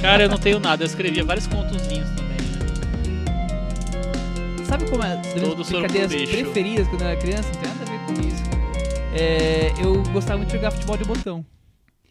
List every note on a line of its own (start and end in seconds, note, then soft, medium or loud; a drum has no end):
0.00 0.50 D#1 loud
0.00 1.50 D#3 loud
0.00 1.28 F#3 medium
0.00 0.26 A3 medium
0.00 2.33 C4 medium
0.00 3.23 A#4 medium
0.00 0.19 C#5 medium
0.00 3.23 F#5 medium
0.00 1.50 D#6 medium
0.20 1.07 A#3 medium
0.20 closed hi-hat soft
0.25 closed hi-hat soft
0.31 closed hi-hat medium
0.36 closed hi-hat medium
0.41 0.85 D#4 medium
0.41 0.62 C5 medium
0.41 closed hi-hat medium
0.53 closed hi-hat medium
0.64 2.38 F#4 loud
0.64 finger snap medium
0.64 snare loud
0.64 closed hi-hat medium
0.85 2.17 D#4 medium
0.85 1.06 A#4 medium
0.85 closed hi-hat medium
1.07 1.94 A#3 medium
1.07 1.28 D#4 medium
1.07 closed hi-hat soft
1.15 1.50 D#1 loud
1.15 kick loud
1.15 closed hi-hat medium
1.22 closed hi-hat medium
1.29 1.56 F#3 medium
1.29 1.50 F4 medium
1.29 closed hi-hat medium
1.37 closed hi-hat medium
1.44 closed hi-hat medium
1.51 2.57 D#1 loud
1.51 3.32 D#3 loud
1.51 1.72 D#5 medium
1.51 3.25 F6 medium
1.51 kick loud
1.51 closed hi-hat medium
1.73 3.03 F#3 medium
1.73 1.94 C#5 medium
1.73 closed hi-hat soft
1.79 closed hi-hat medium
1.84 closed hi-hat medium
1.90 closed hi-hat medium
1.95 2.83 A#3 medium
1.95 closed hi-hat medium
2.17 2.61 D#4 medium
2.17 2.38 C5 medium
2.17 closed hi-hat medium
2.39 3.33 F#4 medium
2.39 finger snap loud
2.39 snare loud
2.39 closed hi-hat soft
2.46 closed hi-hat soft
2.54 closed hi-hat medium
2.61 2.82 D#1 loud
2.61 5.32 D#4 medium
2.61 3.02 A#4 medium
2.61 kick medium
2.61 closed hi-hat medium
2.68 closed hi-hat medium
2.76 closed hi-hat medium
2.83 2.93 D#1 loud
2.83 3.54 A#3 medium
2.83 kick loud
2.83 closed hi-hat medium
2.94 3.25 D#2 loud
2.94 kick medium
3.05 3.32 F#3 medium
3.05 3.25 F#4 medium
3.05 closed hi-hat medium
3.27 4.54 F1 loud
3.27 5.00 F3 loud
3.27 6.73 A4 medium
3.27 3.47 F5 loud
3.27 6.74 F5 medium
3.27 10.23 C6 medium
3.27 kick loud
3.27 closed hi-hat medium
3.48 4.80 A3 medium
3.48 3.69 D#5 medium
3.48 closed hi-hat medium
3.70 4.57 C4 medium
3.70 closed hi-hat soft
3.76 closed hi-hat medium
3.81 closed hi-hat medium
3.87 closed hi-hat medium
3.92 4.36 F4 medium
3.92 4.13 C#5 medium
3.92 closed hi-hat medium
4.03 closed hi-hat medium
4.14 5.80 F5 loud
4.14 finger snap medium
4.14 snare loud
4.14 closed hi-hat medium
4.36 5.67 F4 medium
4.36 4.57 C5 medium
4.36 closed hi-hat medium
4.57 5.45 C4 medium
4.57 4.78 F4 medium
4.57 closed hi-hat soft
4.65 5.00 F1 loud
4.65 kick loud
4.65 closed hi-hat medium
4.73 closed hi-hat medium
4.80 5.24 A3 medium
4.80 5.00 A4 medium
4.80 closed hi-hat medium
4.87 closed hi-hat medium
4.94 closed hi-hat medium
5.01 6.82 F3 loud
5.01 5.22 F5 medium
5.01 closed hi-hat medium
5.24 6.54 A3 medium
5.24 5.44 C#5 medium
5.24 closed hi-hat medium
5.24 open hi-hat medium
5.31 closed hi-hat medium
5.38 closed hi-hat soft
5.45 6.33 C4 medium
5.45 closed hi-hat medium
5.67 6.10 F4 medium
5.67 5.88 C5 medium
5.67 closed hi-hat medium
5.89 7.56 F5 medium
5.89 finger snap medium
5.89 snare loud
5.89 closed hi-hat medium
5.97 closed hi-hat medium
6.04 closed hi-hat soft
6.11 8.63 F4 medium
6.11 6.52 A4 medium
6.11 closed hi-hat medium
6.19 closed hi-hat medium
6.26 closed hi-hat medium
6.33 6.83 C4 medium
6.33 closed hi-hat medium
6.55 7.27 A3 medium
6.55 6.76 F4 medium
6.55 closed hi-hat medium
6.77 7.50 A#1 loud
6.77 8.51 C#3 medium
6.77 6.97 A#4 medium
6.77 11.24 A#4 medium
6.77 10.24 C5 medium
6.77 kick loud
6.77 closed hi-hat medium
6.99 8.29 F3 medium
6.99 7.19 C#5 medium
6.99 closed hi-hat medium
7.21 8.09 A#3 medium
7.21 closed hi-hat soft
7.26 closed hi-hat medium
7.32 closed hi-hat medium
7.37 closed hi-hat medium
7.42 7.86 C4 medium
7.42 7.63 C5 medium
7.42 closed hi-hat medium
7.54 closed hi-hat medium
7.64 9.23 C#4 medium
7.64 finger snap medium
7.64 snare loud
7.64 closed hi-hat medium
7.86 9.17 C4 medium
7.86 8.07 A#4 medium
7.86 closed hi-hat medium
8.08 8.95 A#3 medium
8.08 8.29 D#4 medium
8.08 closed hi-hat soft
8.16 8.51 A#1 loud
8.16 kick medium
8.16 closed hi-hat medium
8.23 closed hi-hat medium
8.30 8.57 F3 medium
8.30 8.51 F4 medium
8.30 closed hi-hat medium
8.38 closed hi-hat medium
8.45 closed hi-hat medium
8.52 9.58 A#1 loud
8.52 10.26 C#3 loud
8.52 8.73 A#4 medium
8.52 kick loud
8.52 closed hi-hat medium
8.74 10.04 F3 medium
8.74 8.95 C#5 medium
8.74 closed hi-hat soft
8.79 closed hi-hat medium
8.85 closed hi-hat medium
8.90 closed hi-hat medium
8.95 9.83 A#3 medium
8.95 closed hi-hat medium
9.17 9.61 C4 medium
9.17 9.38 C5 medium
9.17 closed hi-hat medium
9.39 10.92 C#4 loud
9.39 finger snap loud
9.39 snare loud
9.39 closed hi-hat soft
9.47 closed hi-hat soft
9.54 closed hi-hat medium
9.62 9.83 A#1 loud
9.62 10.33 C4 medium
9.62 10.03 A#4 medium
9.62 kick medium
9.62 closed hi-hat medium
9.69 closed hi-hat medium
9.76 closed hi-hat medium
9.83 9.94 A#1 loud
9.83 10.71 A#3 medium
9.83 kick loud
9.83 closed hi-hat medium
9.94 10.26 A#2 loud
9.94 kick medium
10.05 10.32 F3 medium
10.05 10.26 F4 medium
10.05 closed hi-hat medium
10.27 11.24 F#1 loud
10.27 11.24 C#3 medium
10.27 10.48 F#4 medium
10.27 11.24 F#5 medium
10.27 11.24 C#6 medium
10.27 kick loud
10.27 closed hi-hat medium
10.49 11.24 F#3 medium
10.49 10.70 C#5 medium
10.49 closed hi-hat medium
10.71 11.24 A#3 medium
10.71 closed hi-hat soft
10.77 closed hi-hat medium
10.82 closed hi-hat medium
10.87 closed hi-hat medium
10.93 11.24 C#4 medium
10.93 11.13 C5 medium
10.93 closed hi-hat medium
11.04 closed hi-hat medium
11.15 11.24 C#5 loud
11.15 finger snap medium
11.15 snare loud
11.15 closed hi-hat medium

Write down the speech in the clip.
Cara, eu não tenho nada. Eu escrevia vários contozinhos também, mas eu não. não... Sabe como é das minhas brincadeiras preferidas quando eu era criança? Não tem nada a ver com isso. É, eu gostava muito de jogar futebol de botão.